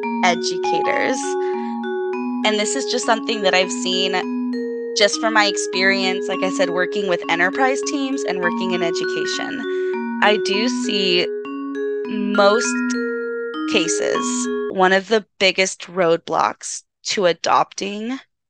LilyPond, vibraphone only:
\new Staff \with { instrumentName = "Vibraphone" } { \time 7/8 \key cis \mixolydian \tempo 4 = 100 ais8 fis'4 cis'8 fis'8 ais8 fis'8 | b8 gis'4 cis'8 gis'8 b8 gis'8 | b8 ais'4 dis'8 gis'8 b8 gis'8 | cis'8 gis'4 cis'8 gis'8 cis'8 gis'8 |
ais8 fis'4 cis'8 fis'8 ais8 fis'8 | b8 gis'4 cis'8 gis'8 b8 gis'8 | b8 ais'4 dis'8 gis'8 b8 gis'8 | }